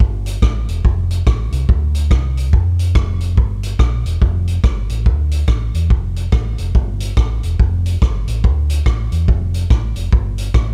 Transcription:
0.00 G1, kick
0.26 closed hi-hat
0.42 A1, kick, cross-stick
0.68 E1, closed hi-hat
0.85 F1, kick
1.11 closed hi-hat
1.27 A1, kick, cross-stick
1.52 C2, closed hi-hat
1.69 D2, kick
1.95 closed hi-hat
2.11 C2, kick, cross-stick
2.37 closed hi-hat
2.53 F2, kick
2.79 closed hi-hat
2.95 F1, kick, cross-stick
3.21 closed hi-hat
3.37 G1, kick
3.63 closed hi-hat
3.79 A#1, kick, cross-stick
4.05 E1, closed hi-hat
4.22 F1, kick
4.48 closed hi-hat
4.64 G1, kick, cross-stick
4.89 A1, closed hi-hat
5.06 D2, kick
5.31 closed hi-hat
5.48 A1, kick, cross-stick
5.74 E2, closed hi-hat
5.90 F1, kick
6.16 closed hi-hat
6.32 A1, kick, cross-stick
6.58 F1, closed hi-hat
6.75 G1, kick
7.00 closed hi-hat
7.17 A1, kick, cross-stick
7.43 E1, closed hi-hat
7.60 F1, kick
7.86 closed hi-hat
8.02 G1, kick, cross-stick
8.27 A1, closed hi-hat
8.44 D2, kick
8.70 closed hi-hat
8.86 A1, kick, cross-stick
9.12 E2, closed hi-hat
9.28 F1, kick
9.54 closed hi-hat
9.70 A1, kick, cross-stick
9.96 F1, closed hi-hat
10.12 G1, kick
10.38 closed hi-hat
10.54 A1, kick, cross-stick

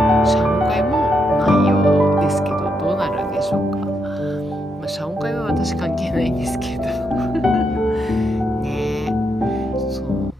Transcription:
Already playing: D2 A2 D5 F#5 A5 D6
0.09 F#5
0.25 D5
0.45 D6
0.61 F#5
0.77 D5
0.93 A5
1.12 F#5
1.29 D5
1.46 G1 G2 D6
1.67 G5
1.83 D3 D5
2.00 B5
2.17 G5
2.33 D5
2.51 D6
2.66 G5
2.84 D5
3.01 B5
3.18 G5
3.35 D5
3.52 G2 G5
3.86 D5
4.18 D3
4.51 G5
4.84 D5
5.16 D3 G5
5.48 E2 G5
5.83 E5
6.15 B2
6.47 G5
6.79 E5
7.11 B2 G5
7.44 D2 F#5
7.76 A4
8.09 A2
8.40 F#5
8.74 A4
9.07 A2 F#5
9.40 C2 G5
9.73 C5
10.09 G2

